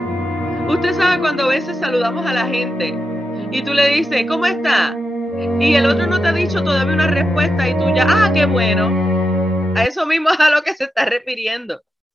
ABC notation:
X:1
M:4/4
L:1/16
Q:1/4=50
K:Ebm
V:1 name="Cello"
F4 E8- E2 z2 | [K:F#] c A c A c A c A c A c A c A c A |]
V:2 name="Cello"
C4 B,12 | [K:F#] z8 D2 C6 |]
V:3 name="Cello" clef=bass
G,, B,, E, G, G,6 A,2 B,4 | [K:F#] A,2 G,2 F,2 E,2 F,8 |]
V:4 name="Cello" clef=bass
E,4 z4 B,,4 z4 | [K:F#] F,,4 F,,4 F,,4 F,,4 |]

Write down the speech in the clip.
Usted sabe cuando a veces saludamos a la gente y tú le dices, ¿cómo está? Y el otro no te ha dicho todavía una respuesta y tú ya, ah, qué bueno. A eso mismo es a lo que se está refiriendo.